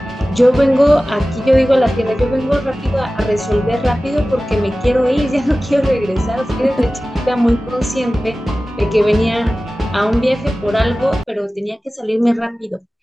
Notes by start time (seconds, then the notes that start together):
Already playing: A5
0.05 G2 A2 F#3 G3 C#4 E4 C#5 E5 A5, snare
0.15 C#5 A5, snare
0.19 F#2 A2 E3 G3 C#4 E4 E5, kick, snare
0.32 snare
0.39 A2 E3 G3 C#4 E4 C#5 E5 A5, muted upright bass stroke, snare
0.52 G2 A2 E3 F#3 G3 C#4 E4 C#5 E5 A5, kick, snare, hi-hat pedal
0.71 A2 F#3 G3 C#4 E4 C#5 E5 A5, muted upright bass stroke, snare
0.85 A1 A2 E3 G3 C#4 E4, kick, snare, crash
1.05 A2 E3 G3 B3 C#4 E4, muted upright bass stroke, snare
1.16 A2 E3 F#3 G3 C5 D#5
1.20 E2 C#4 E4 E5, kick, snare, hi-hat pedal
1.38 A2 F#3 G3 C#4 E4 C5 E5, muted upright bass stroke, snare
1.52 G2 A2 E3 G3 C#4 E4 C5 E5, kick, snare
1.63 snare
1.71 A2 E3 G3 B3 C#4 E4 G4 C5, muted upright bass stroke, snare
1.85 F#2 A2 E3 F#3 G3 C#4 E4 G4 C5, kick, snare, hi-hat pedal
2.05 A2 F#3 G3 C#4 E4 G4 C5, muted upright bass stroke, snare
2.18 A1 A2 E3 G3 B3 C#4 E4 A4, kick, snare
2.38 E2 A2 E3 G3 C#4 E4, snare
2.51 E2 A2 E3 F#3 G3 C#4 E4, kick, snare, hi-hat pedal
2.71 G2 A2 F#3 G3 C#4 E4, snare
2.78 snare
2.84 F#2 A2 E3 G3 C#4 E4, kick, snare
2.96 snare
3.02 A2 E3 E4 E5 G#5, muted upright bass stroke, snare
3.06 G3 C#4 A5
3.19 G2 A2 E3 F#3 G3 C#4 E4 E5 A5, kick, snare, hi-hat pedal
3.37 A2 F#3 G3 C#4 E4 C#5 F#5, muted upright bass stroke, snare
3.50 A1 A2 E3 G3 C#4 E4 C#5 F#5, kick, snare
3.70 A2 E3 G3 C#4 E4 E5, muted upright bass stroke, snare
3.83 E2 A2 E3 F#3 G3 C#4, kick, snare, hi-hat pedal
3.88 E4
4.03 A2 F#3 G3 B3 C#4 E4, muted upright bass stroke, snare
4.07 G3
4.11 snare
4.16 G2 A2 E3 G3 C#4 E4, kick, snare
4.28 snare
4.35 A2 E3 E4 G#5, muted upright bass stroke, snare
4.39 G3 C#4 E5 A5
4.50 F#2 A2 E3 F#3 G3 C#4 E4 E5 A5, kick, snare, hi-hat pedal
4.70 A2 F#3 G3 C#4 E4 C#5 F#5, muted upright bass stroke, snare
4.83 A1 A2 E3 G3 B3 C#4 E4 C#5 F#5, kick, snare
5.03 E2 A2 E3 G3 C#4 E4 A4 C#5, snare
5.15 E2 A2 E3 F#3 G3 C#4 E4, kick, snare, hi-hat pedal
5.36 G2 A2 F#3 G3 C#4 E4, snare
5.44 snare
5.49 F#2 A2 E3 G3 C#4 E4, kick, snare
5.61 snare
5.69 A2 E3 G3 C#4 E4, muted upright bass stroke, snare
5.82 G2 A2 E3 F#3 G3 C#4 C#6, kick, snare, hi-hat pedal
5.87 E4
6.02 A2 F#3 C#4 E4, muted upright bass stroke, snare
6.07 G3
6.16 D2 D3 F#3 A3 C4 E4 F#4 B5, kick, snare
6.35 D3 A3 C4 F#4 D6, muted upright bass stroke, snare
6.48 A2 D3 A3 B3 C4 F#4 B5, kick, snare, hi-hat pedal
6.68 D3 A3 B3 C4 F#4 A5, muted upright bass stroke, snare
6.76 snare
6.81 C3 D3 A3 C4 F#4 F#5, kick, snare
6.93 snare
7.01 D3 A3 C4 F#4 A5, muted upright bass stroke, snare
7.12 D3 A3 B3 G#5, kick, snare, hi-hat pedal
7.16 B2 C4 F#4 A5
7.34 D3 A3 B3 C4 F#4, muted upright bass stroke, snare
7.47 D2 D3 F#3 A3 C4 E4 F#4, kick, snare
7.67 A2 D3 A3 C4 F#4, snare
7.79 A2 D3 A3 B3 C4 F#4, kick, snare, hi-hat pedal
8.00 C3 D3 A3 B3 C4 F#4, snare
8.13 B2 D3 A3 C4 F#4, kick, snare
8.24 snare
8.33 D3 F#3 A3 C4 E4 F#4, muted upright bass stroke, snare
8.46 B1 D3 A3 B3 C4 F#4 C6, kick, snare, hi-hat pedal
8.66 D3 A3 B3 C4 F#4, muted upright bass stroke, snare
8.79 A1 A2 E3 G3 B3 C#4 E4 B5, kick, snare
8.99 A2 E3 G3 C#4 E4 C6, muted upright bass stroke, snare
9.12 E2 A2 E3 F#3 G3 C#4 E4 B5, kick, snare, hi-hat pedal
9.32 A2 F#3 G3 C#4 E4 A5, muted upright bass stroke, snare
9.40 snare
9.45 G2 A2 E3 G3 C#4 E4 F#5, kick, snare
9.57 snare
9.65 A2 E3 G3 C#4 E4 A5, muted upright bass stroke, snare
9.76 F#2 A2 E3 F#3 G3 G#5, kick, snare, hi-hat pedal
9.81 C#4 E4 A5
9.98 A2 F#3 G3 C#4 E4, muted upright bass stroke, snare
10.12 A1 A2 E3 G3 C#4 E4, kick, snare
10.32 E2 A2 E3 G3 C#4 E4, snare
10.45 E2 A2 E3 F#3 G3 C#4 E4, kick, snare, hi-hat pedal
10.65 G2 A2 F#3 G3 B3 C#4 E4, snare
10.73 snare
10.78 F#2 A2 E3 G3 C#4 E4 A5, kick, snare
10.90 snare
10.95 A2 E4 F5, muted upright bass stroke
10.99 E3 G3 C#4 F#5, snare
11.12 F#1 A2 E3 F#3 G3 C#4 E4 A5, kick, snare, hi-hat pedal